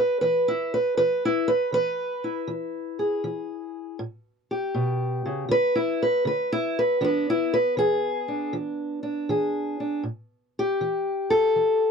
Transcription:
0.00 0.16 E3 medium
0.00 0.20 B4 medium
0.00 0.95 D5 medium
0.21 0.93 E3 medium
0.21 0.47 B4 medium
0.48 0.73 E4 medium
0.74 0.96 B4 medium
0.97 1.69 E3 medium
0.97 1.23 B4 loud
1.25 1.50 E4 medium
1.48 1.73 B4 loud
1.72 2.44 E3 medium
1.72 2.49 B4 loud
2.24 3.97 E4 soft
2.47 3.19 E3 medium
2.99 3.97 G#4 soft
3.24 3.95 E3 medium
3.99 4.70 A2 medium
4.51 5.48 G4 medium
4.74 5.25 B2 medium
5.26 5.48 C#3 medium
5.49 6.21 D3 medium
5.49 5.77 B4 loud
5.76 6.01 E4 loud
6.03 6.26 B4 medium
6.25 6.97 D3 medium
6.25 6.52 B4 medium
6.52 6.77 E4 loud
6.79 7.03 B4 medium
7.01 7.72 E3 medium
7.01 10.01 B3 medium
7.01 7.27 D4 medium
7.01 7.29 B4 medium
7.30 7.54 E4 loud
7.54 7.78 B4 loud
7.77 8.48 E3 medium
7.77 8.54 G#4 loud
8.28 9.02 D4 soft
8.53 9.24 E3 medium
9.03 9.79 D4 soft
9.29 10.00 E3 medium
9.29 10.02 G#4 medium
9.80 10.02 D4 soft
10.03 10.75 A2 medium
10.59 11.91 G4 medium
10.81 11.52 E3 medium
11.30 11.91 A4 medium
11.56 11.91 E3 medium

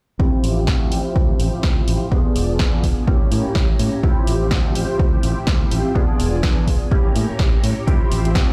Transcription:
0.19 0.29 D2 medium
0.19 3.05 F3 medium
0.19 2.07 C4 medium
0.19 2.08 E4 medium
0.19 2.08 F4 medium
0.19 2.08 G4 loud
0.19 kick loud
0.43 0.67 A1 medium
0.43 open hi-hat loud
0.67 0.91 D2 medium
0.67 kick loud
0.67 snare loud
0.91 1.01 A1 medium
0.91 open hi-hat medium
1.16 1.33 D2 medium
1.16 kick loud
1.39 1.49 A1 medium
1.39 open hi-hat medium
1.53 muted fingered electric bass stroke soft
1.63 1.81 D2 medium
1.63 kick loud
1.63 snare loud
1.87 1.97 A1 medium
1.87 open hi-hat medium
2.11 2.21 E2 medium
2.11 3.03 B3 medium
2.11 3.04 D4 medium
2.11 3.04 F4 medium
2.11 3.04 G#4 medium
2.11 kick loud
2.36 2.61 E1 medium
2.36 open hi-hat loud
2.59 2.85 E2 medium
2.59 kick loud
2.59 snare loud
2.83 2.93 E1 medium
2.83 kick medium
2.83 open hi-hat medium
3.07 3.25 A1 medium
3.07 3.99 A#3 medium
3.07 3.99 C#4 medium
3.07 4.00 E4 medium
3.07 4.03 G4 medium
3.07 4.00 G4 medium
3.07 4.03 C#5 medium
3.07 kick loud
3.32 3.41 A2 medium
3.32 open hi-hat loud
3.45 muted fingered electric bass stroke soft
3.55 3.73 A1 medium
3.55 kick loud
3.55 snare loud
3.79 3.89 A2 medium
3.79 open hi-hat medium
4.03 4.13 D2 medium
4.03 5.91 C4 medium
4.03 5.92 E4 medium
4.03 5.92 F4 medium
4.03 5.92 G4 loud
4.03 kick loud
4.27 4.51 A1 medium
4.27 open hi-hat loud
4.51 4.75 D2 medium
4.51 kick loud
4.51 snare loud
4.75 4.85 A1 medium
4.75 open hi-hat medium
4.99 5.17 D2 medium
4.99 kick loud
5.23 5.33 A1 medium
5.23 open hi-hat loud
5.47 5.65 D2 medium
5.47 kick loud
5.47 snare loud
5.71 5.81 A1 medium
5.71 open hi-hat medium
5.95 6.05 E2 medium
5.95 6.87 B3 medium
5.95 6.87 D4 medium
5.95 6.88 F4 medium
5.95 6.88 G#4 medium
5.95 6.91 D5 medium
5.95 6.91 G#5 medium
5.95 kick loud
6.19 6.45 E1 medium
6.19 open hi-hat loud
6.43 6.69 E2 medium
6.43 kick loud
6.43 snare loud
6.67 6.77 E1 medium
6.67 kick medium
6.67 open hi-hat medium
6.91 7.09 A1 medium
6.91 7.83 A#3 medium
6.91 7.84 C#4 medium
6.91 7.84 E4 medium
6.91 7.87 G4 medium
6.91 7.84 G4 medium
6.91 7.87 C#5 medium
6.91 7.87 A#5 medium
6.91 kick loud
7.16 7.25 A2 medium
7.16 open hi-hat loud
7.29 muted fingered electric bass stroke soft
7.39 7.57 A1 medium
7.39 kick loud
7.39 snare loud
7.63 7.73 A2 medium
7.63 open hi-hat medium
7.87 7.97 D2 medium
7.87 8.52 F3 medium
7.87 8.52 C4 medium
7.87 8.52 E4 medium
7.87 8.52 F4 medium
7.87 8.52 G4 loud
7.87 8.52 C5 medium
7.87 8.52 E5 medium
7.87 8.52 G5 medium
7.87 kick loud
7.87 closed hi-hat medium
7.87 tambourine soft
8.11 8.35 A1 medium
8.11 open hi-hat loud
8.11 tambourine medium
8.24 closed hi-hat soft
8.24 tambourine soft
8.24 high conga medium
8.35 8.52 D2 medium
8.35 kick loud
8.35 snare loud
8.35 closed hi-hat medium

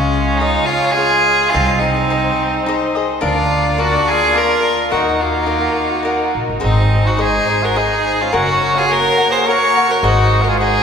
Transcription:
0.00 0.56 C#2 medium
0.00 0.40 G#3 medium
0.00 3.20 G#3 medium
0.00 0.39 C#4 medium
0.00 0.39 F4 medium
0.00 1.52 F4 medium
0.00 0.40 G#4 medium
0.00 0.40 C#5 medium
0.00 1.52 C#5 medium
0.00 0.39 F5 medium
0.38 0.69 G#3 medium
0.38 0.67 D#4 medium
0.38 0.69 F4 soft
0.38 0.69 G#4 medium
0.38 0.69 C#5 soft
0.38 0.67 F5 medium
0.66 0.96 C#4 medium
0.66 0.93 F4 medium
0.66 0.96 C#5 soft
0.66 0.96 F5 soft
0.71 0.97 G#4 soft
0.92 1.53 F4 medium
0.92 1.50 G#4 loud
0.96 1.53 F4 soft
0.96 1.53 G#4 medium
0.96 1.54 C#5 medium
0.96 1.54 F5 medium
1.49 1.80 C4 medium
1.49 1.80 F4 loud
1.53 2.28 C2 loud
1.53 2.09 D#4 medium
1.53 3.22 D#4 medium
1.53 2.09 G#4 medium
1.53 2.10 C5 medium
1.53 3.23 C5 medium
1.53 2.10 D#5 medium
1.79 2.95 C4 medium
1.79 2.94 D#4 medium
2.10 2.65 D#4 soft
2.10 2.67 G#4 medium
2.10 2.67 C5 medium
2.10 2.67 D#5 medium
2.66 2.96 D#4 medium
2.66 2.95 G#4 medium
2.66 2.95 C5 medium
2.66 2.94 D#5 medium
2.95 3.21 G#4 soft
2.95 3.21 C5 soft
2.95 3.21 D#5 medium
3.21 3.96 D2 loud
3.21 4.90 A#3 medium
3.21 3.77 D4 medium
3.21 3.81 D4 medium
3.21 3.81 F4 medium
3.21 4.91 F4 medium
3.21 3.78 A#4 medium
3.21 3.78 D5 medium
3.21 4.91 D5 medium
3.21 3.78 F5 medium
3.78 4.33 D4 soft
3.78 4.12 D4 medium
3.78 4.09 F#4 medium
3.78 4.34 A#4 medium
3.78 4.34 D5 medium
3.78 4.34 F5 medium
4.08 4.36 F4 medium
4.08 4.38 G#4 loud
4.34 4.90 D4 medium
4.34 4.92 F4 medium
4.34 4.90 A#4 medium
4.34 4.92 D5 medium
4.34 4.91 F5 medium
4.90 5.66 D#2 medium
4.90 5.46 D#4 medium
4.90 6.62 D#4 medium
4.90 5.24 D#4 medium
4.90 5.22 F#4 medium
4.90 6.62 F#4 medium
4.90 5.45 A#4 medium
4.90 6.62 A#4 medium
4.90 5.47 D#5 medium
4.90 5.46 F#5 medium
5.20 6.36 A#3 medium
5.20 6.35 F4 medium
5.46 6.03 D#4 soft
5.46 6.04 A#4 soft
5.46 6.05 D#5 medium
6.03 6.59 D#4 medium
6.03 6.60 A#4 medium
6.03 6.60 D#5 medium
6.03 6.61 F#5 medium
6.35 6.48 A#1 medium
6.49 6.62 G#1 medium
6.60 7.08 C4 medium
6.60 7.16 D#4 medium
6.60 7.08 D#4 medium
6.60 7.17 G#4 medium
6.60 7.17 C5 medium
6.60 7.18 D#5 medium
6.64 7.38 G#1 medium
6.64 8.33 G#3 medium
6.64 8.33 D#4 medium
6.64 8.33 C5 medium
7.06 7.21 D#4 medium
7.06 7.22 F#4 medium
7.17 7.48 D#4 soft
7.17 7.64 D#4 medium
7.17 7.49 G#4 soft
7.17 7.66 G#4 medium
7.17 7.49 C5 soft
7.17 7.47 D#5 medium
7.49 7.75 G#4 soft
7.49 7.75 C5 soft
7.49 7.75 D#5 soft
7.63 7.80 F#4 medium
7.63 7.79 A#4 medium
7.76 8.32 D#4 medium
7.76 8.23 D#4 medium
7.76 8.32 G#4 medium
7.76 8.23 G#4 medium
7.76 8.33 C5 medium
7.76 8.34 D#5 medium
8.21 8.33 C#4 medium
8.21 8.36 F4 medium
8.32 9.07 F#1 medium
8.32 10.01 A#3 medium
8.32 8.77 C#4 medium
8.32 8.87 F#4 medium
8.32 8.79 F#4 medium
8.32 8.87 A#4 medium
8.32 10.82 A#4 medium
8.32 10.01 C#5 medium
8.32 8.88 C#5 medium
8.32 8.89 F#5 medium
8.76 8.88 F4 medium
8.76 8.93 G#4 medium
8.87 9.33 F#4 medium
8.87 9.18 F#4 soft
8.87 9.18 A#4 soft
8.87 9.18 C#5 medium
8.87 9.16 F#5 medium
8.91 9.33 A#4 loud
9.18 9.47 A#4 soft
9.18 9.46 C#5 soft
9.18 9.46 F#5 soft
9.31 9.48 G#4 medium
9.31 9.48 C5 medium
9.46 9.77 F#4 medium
9.46 9.90 A#4 medium
9.46 9.77 A#4 medium
9.46 9.93 C#5 medium
9.46 9.77 C#5 medium
9.46 9.75 F#5 medium
9.77 10.03 A#4 soft
9.77 10.04 C#5 soft
9.77 10.04 F#5 soft
9.89 10.05 F#4 medium
9.89 10.06 A#4 medium
10.03 10.77 G#1 medium
10.03 10.82 G#3 medium
10.03 10.44 D#4 medium
10.03 10.59 F#4 medium
10.03 10.45 F#4 medium
10.03 10.61 G#4 medium
10.03 10.82 C5 medium
10.03 10.60 C5 medium
10.03 10.60 D#5 medium
10.42 10.49 F#4 soft
10.42 10.50 A#4 medium
10.48 10.59 F4 medium
10.48 10.59 G#4 medium
10.60 10.82 D#4 medium
10.60 10.82 F#4 medium
10.60 10.82 G#4 medium
10.60 10.82 C5 soft
10.60 10.82 D#5 medium

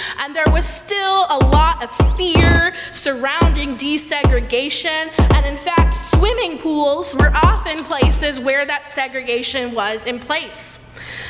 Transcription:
0.46 kick loud
1.41 kick medium
1.53 kick medium
2.00 kick loud
2.35 kick medium
2.39 kick medium
2.43 kick medium
2.47 kick soft
2.51 kick soft
2.55 kick soft
3.41 kick loud
4.24 kick loud
5.19 kick medium
5.30 kick loud
5.78 kick loud
6.13 kick loud
7.19 kick loud
7.43 kick medium
7.79 closed hi-hat medium
7.90 closed hi-hat soft
8.02 kick loud
8.02 closed hi-hat medium
8.14 closed hi-hat soft
8.26 closed hi-hat medium
8.38 closed hi-hat soft
8.49 closed hi-hat medium
8.61 closed hi-hat soft

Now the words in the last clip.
And there was still a lot of fear surrounding desegregation. And in fact, swimming pools were often places where that segregation was in place.